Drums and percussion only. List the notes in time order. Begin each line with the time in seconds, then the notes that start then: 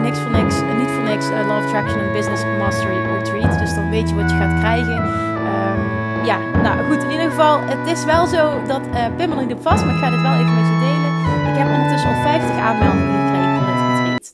0.34 frame drum
1.88 frame drum
2.27 frame drum
2.66 frame drum
3.05 frame drum
3.44 frame drum
4.98 frame drum
5.37 frame drum
5.77 frame drum
6.16 frame drum
6.54 frame drum
8.13 frame drum
8.53 frame drum
8.92 frame drum
9.31 frame drum
9.71 frame drum
11.26 frame drum
11.66 frame drum
12.04 frame drum
12.43 frame drum
12.81 frame drum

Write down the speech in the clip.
niks voor niks, uh, niet voor niks uh, Love Attraction and Business Mastery Retreat. Dus dan weet je wat je gaat krijgen. Um, ja, nou goed, in ieder geval, het is wel zo dat Pim er niet op vast, maar ik ga dit wel even met je delen. Ik heb ondertussen al 50 aanmeldingen gekregen voor dit retreat.